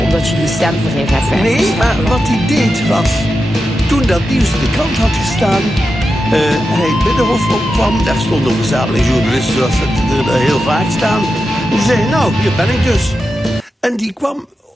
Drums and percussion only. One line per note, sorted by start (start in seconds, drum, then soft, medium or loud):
0.11 kick medium
0.11 crash medium
0.60 snare loud
0.60 crash medium
1.09 kick loud
1.09 crash medium
1.58 snare loud
1.58 crash medium
1.83 kick loud
2.07 kick medium
2.07 crash medium
2.56 snare loud
2.56 crash medium
3.05 kick loud
3.05 crash medium
3.54 snare loud
3.54 crash medium
3.79 kick loud
4.04 kick medium
4.04 crash medium
4.41 kick loud
4.53 snare loud
4.53 crash medium
4.66 kick loud
5.03 kick loud
5.03 crash medium
5.51 snare loud
5.51 crash medium
5.77 kick loud
6.02 kick medium
6.02 crash medium
6.51 snare loud
6.51 crash medium
7.01 kick medium
7.01 crash medium
7.50 snare loud
7.50 crash medium
7.75 kick loud
8.00 kick medium
8.00 crash medium
8.49 snare loud
8.49 crash medium
8.99 kick loud
8.99 crash medium
9.48 snare loud
9.48 crash medium
9.73 kick loud
9.98 kick medium
9.98 crash medium
10.48 snare loud
10.48 crash medium
10.97 snare medium
11.22 snare medium
11.35 snare medium
11.47 high tom medium
11.72 high tom medium
11.84 mid tom medium
11.96 mid tom medium
12.20 mid tom medium
12.33 mid tom medium
12.46 mid tom medium
12.70 floor tom loud
12.82 floor tom medium
12.95 kick loud
12.95 open hi-hat medium
13.20 open hi-hat medium
13.44 snare loud
13.44 open hi-hat medium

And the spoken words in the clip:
omdat je je stem verheven hebt. Nee, maar wat hij deed was, toen dat nieuws in de krant had gestaan, eh, hij het binnenhof opkwam, daar stond een verzameling journalisten zoals dat er er heel vaak staan. En die zei, nou, hier ben ik dus. En die kwam